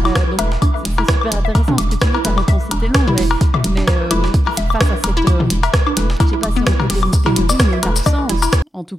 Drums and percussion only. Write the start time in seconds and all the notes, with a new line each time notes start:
0.05 snare, low woodblock
0.15 kick, cross-stick, snare, closed hi-hat
0.39 closed hi-hat, cowbell, low woodblock
0.52 snare
0.62 kick, closed hi-hat, low woodblock
0.85 snare, closed hi-hat
0.98 cowbell, low woodblock
1.08 kick, cross-stick, snare, closed hi-hat
1.21 low woodblock
1.32 closed hi-hat
1.55 kick, closed hi-hat, cowbell, low woodblock
1.68 mid tom
1.78 closed hi-hat, low woodblock
1.91 closed hi-hat
2.01 kick, cross-stick, snare, closed hi-hat
2.14 cowbell, low woodblock
2.25 snare, closed hi-hat
2.38 snare, low woodblock
2.48 kick, closed hi-hat
2.71 closed hi-hat, cowbell, low woodblock
2.94 kick, cross-stick, snare, closed hi-hat, low woodblock
3.07 mid tom
3.18 snare, closed hi-hat, open hi-hat
3.31 cowbell, low woodblock
3.41 kick, closed hi-hat
3.54 mid tom, low woodblock
3.64 closed hi-hat
3.77 snare
3.88 kick, cross-stick, snare, closed hi-hat, cowbell, low woodblock
4.11 closed hi-hat, low woodblock
4.24 snare
4.34 kick, closed hi-hat
4.47 cowbell, low woodblock
4.57 snare, closed hi-hat
4.70 low woodblock
4.81 kick, cross-stick, snare, closed hi-hat
5.04 closed hi-hat, cowbell, low woodblock
5.27 kick, closed hi-hat, low woodblock
5.40 mid tom
5.50 closed hi-hat
5.63 closed hi-hat, cowbell, low woodblock
5.74 kick, cross-stick, snare, closed hi-hat
5.87 low woodblock
5.97 snare, closed hi-hat
6.10 snare
6.20 kick, closed hi-hat, cowbell, low woodblock
6.43 closed hi-hat, low woodblock
6.67 kick, cross-stick, snare, closed hi-hat
6.80 mid tom, cowbell, low woodblock
6.90 snare, closed hi-hat, open hi-hat
7.03 low woodblock
7.13 kick, closed hi-hat, cabasa
7.26 mid tom, cowbell, low woodblock
7.36 closed hi-hat
7.49 snare, high bongo, cabasa, low woodblock
7.60 kick, cross-stick, snare, closed hi-hat, cabasa
7.83 closed hi-hat, cowbell, low woodblock
7.96 snare, cabasa
8.06 kick, closed hi-hat, high bongo, cabasa, low woodblock
8.29 snare, closed hi-hat
8.42 cowbell, cabasa, low woodblock
8.53 kick, cross-stick, snare, closed hi-hat, cabasa